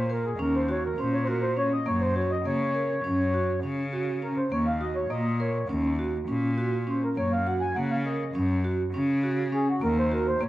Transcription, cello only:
0, 0, Header, 1, 2, 480
1, 0, Start_track
1, 0, Tempo, 588813
1, 1524, Time_signature, 9, 3, 24, 8
1, 8548, End_track
2, 0, Start_track
2, 0, Title_t, "Cello"
2, 0, Program_c, 0, 42
2, 0, Note_on_c, 0, 46, 65
2, 232, Note_off_c, 0, 46, 0
2, 318, Note_on_c, 0, 39, 67
2, 711, Note_off_c, 0, 39, 0
2, 802, Note_on_c, 0, 46, 62
2, 1389, Note_off_c, 0, 46, 0
2, 1528, Note_on_c, 0, 42, 70
2, 1917, Note_off_c, 0, 42, 0
2, 2003, Note_on_c, 0, 49, 67
2, 2394, Note_off_c, 0, 49, 0
2, 2488, Note_on_c, 0, 42, 71
2, 2877, Note_off_c, 0, 42, 0
2, 2964, Note_on_c, 0, 49, 64
2, 3551, Note_off_c, 0, 49, 0
2, 3684, Note_on_c, 0, 39, 65
2, 4075, Note_off_c, 0, 39, 0
2, 4158, Note_on_c, 0, 46, 66
2, 4552, Note_off_c, 0, 46, 0
2, 4641, Note_on_c, 0, 39, 74
2, 5033, Note_off_c, 0, 39, 0
2, 5123, Note_on_c, 0, 46, 66
2, 5709, Note_off_c, 0, 46, 0
2, 5844, Note_on_c, 0, 42, 71
2, 6234, Note_off_c, 0, 42, 0
2, 6322, Note_on_c, 0, 49, 72
2, 6713, Note_off_c, 0, 49, 0
2, 6805, Note_on_c, 0, 42, 74
2, 7195, Note_off_c, 0, 42, 0
2, 7286, Note_on_c, 0, 49, 70
2, 7870, Note_off_c, 0, 49, 0
2, 8004, Note_on_c, 0, 39, 76
2, 8393, Note_off_c, 0, 39, 0
2, 8479, Note_on_c, 0, 46, 72
2, 8548, Note_off_c, 0, 46, 0
2, 8548, End_track
0, 0, End_of_file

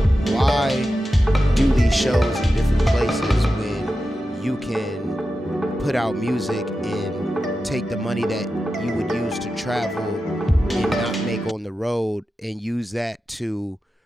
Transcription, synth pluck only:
0, 0, Header, 1, 2, 480
1, 0, Start_track
1, 0, Key_signature, 1, "minor"
1, 0, Tempo, 434783
1, 53, Time_signature, 4, 2, 24, 8
1, 12715, End_track
2, 0, Start_track
2, 0, Title_t, "Synth pluck"
2, 0, Program_c, 0, 84
2, 534, Note_on_c, 0, 74, 94
2, 1013, Note_off_c, 0, 74, 0
2, 1969, Note_on_c, 0, 76, 90
2, 2069, Note_off_c, 0, 76, 0
2, 2119, Note_on_c, 0, 76, 77
2, 2178, Note_off_c, 0, 76, 0
2, 2358, Note_on_c, 0, 74, 94
2, 2571, Note_off_c, 0, 74, 0
2, 2598, Note_on_c, 0, 79, 92
2, 2851, Note_off_c, 0, 79, 0
2, 3165, Note_on_c, 0, 76, 91
2, 3649, Note_off_c, 0, 76, 0
2, 8210, Note_on_c, 0, 74, 84
2, 8691, Note_off_c, 0, 74, 0
2, 9651, Note_on_c, 0, 76, 81
2, 9750, Note_off_c, 0, 76, 0
2, 9807, Note_on_c, 0, 76, 71
2, 9862, Note_off_c, 0, 76, 0
2, 10042, Note_on_c, 0, 74, 85
2, 10254, Note_off_c, 0, 74, 0
2, 10284, Note_on_c, 0, 79, 88
2, 10534, Note_off_c, 0, 79, 0
2, 10849, Note_on_c, 0, 76, 86
2, 11331, Note_off_c, 0, 76, 0
2, 12055, Note_on_c, 0, 74, 89
2, 12534, Note_off_c, 0, 74, 0
2, 12715, End_track
0, 0, End_of_file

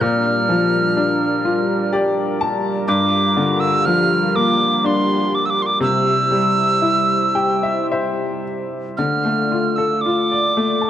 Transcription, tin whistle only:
0, 0, Header, 1, 2, 480
1, 0, Start_track
1, 0, Key_signature, -1, "minor"
1, 0, Tempo, 953895
1, 6, Time_signature, 3, 2, 24, 8
1, 1446, Tempo, 981997
1, 2886, Tempo, 1008403
1, 3366, Tempo, 1079137
1, 4326, Tempo, 1039861
1, 5206, End_track
2, 0, Start_track
2, 0, Title_t, "Tin whistle"
2, 0, Program_c, 0, 75
2, 6, Note_on_c, 0, 89, 88
2, 968, Note_off_c, 0, 89, 0
2, 1447, Note_on_c, 0, 86, 94
2, 1801, Note_on_c, 0, 88, 91
2, 1808, Note_off_c, 0, 86, 0
2, 1925, Note_on_c, 0, 89, 106
2, 1932, Note_off_c, 0, 88, 0
2, 2171, Note_on_c, 0, 86, 90
2, 2178, Note_off_c, 0, 89, 0
2, 2417, Note_on_c, 0, 84, 87
2, 2424, Note_off_c, 0, 86, 0
2, 2655, Note_on_c, 0, 86, 74
2, 2662, Note_off_c, 0, 84, 0
2, 2708, Note_on_c, 0, 88, 52
2, 2716, Note_off_c, 0, 86, 0
2, 2730, Note_on_c, 0, 86, 77
2, 2737, Note_off_c, 0, 88, 0
2, 2790, Note_on_c, 0, 84, 56
2, 2797, Note_off_c, 0, 86, 0
2, 2808, Note_on_c, 0, 86, 79
2, 2816, Note_off_c, 0, 84, 0
2, 2884, Note_off_c, 0, 86, 0
2, 2887, Note_on_c, 0, 88, 87
2, 3828, Note_off_c, 0, 88, 0
2, 4319, Note_on_c, 0, 89, 68
2, 4682, Note_on_c, 0, 88, 61
2, 4689, Note_off_c, 0, 89, 0
2, 4800, Note_on_c, 0, 86, 72
2, 4807, Note_off_c, 0, 88, 0
2, 5206, Note_off_c, 0, 86, 0
2, 5206, End_track
0, 0, End_of_file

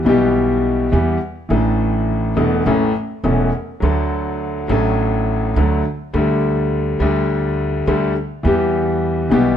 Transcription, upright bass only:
0, 0, Header, 1, 2, 480
1, 0, Start_track
1, 0, Key_signature, 2, "major"
1, 0, Tempo, 578592
1, 1249, Time_signature, 4, 2, 24, 8
1, 7935, End_track
2, 0, Start_track
2, 0, Title_t, "Upright bass"
2, 0, Program_c, 0, 32
2, 49, Note_on_c, 0, 35, 82
2, 732, Note_off_c, 0, 35, 0
2, 770, Note_on_c, 0, 40, 82
2, 971, Note_off_c, 0, 40, 0
2, 1246, Note_on_c, 0, 33, 86
2, 1930, Note_off_c, 0, 33, 0
2, 1965, Note_on_c, 0, 28, 71
2, 2168, Note_off_c, 0, 28, 0
2, 2206, Note_on_c, 0, 33, 84
2, 2410, Note_off_c, 0, 33, 0
2, 2685, Note_on_c, 0, 28, 85
2, 2890, Note_off_c, 0, 28, 0
2, 3171, Note_on_c, 0, 38, 87
2, 3859, Note_off_c, 0, 38, 0
2, 3893, Note_on_c, 0, 33, 87
2, 4582, Note_off_c, 0, 33, 0
2, 4615, Note_on_c, 0, 38, 95
2, 4820, Note_off_c, 0, 38, 0
2, 5091, Note_on_c, 0, 38, 88
2, 5780, Note_off_c, 0, 38, 0
2, 5808, Note_on_c, 0, 38, 83
2, 6496, Note_off_c, 0, 38, 0
2, 6532, Note_on_c, 0, 38, 88
2, 6735, Note_off_c, 0, 38, 0
2, 7008, Note_on_c, 0, 40, 90
2, 7694, Note_off_c, 0, 40, 0
2, 7727, Note_on_c, 0, 35, 91
2, 7935, Note_off_c, 0, 35, 0
2, 7935, End_track
0, 0, End_of_file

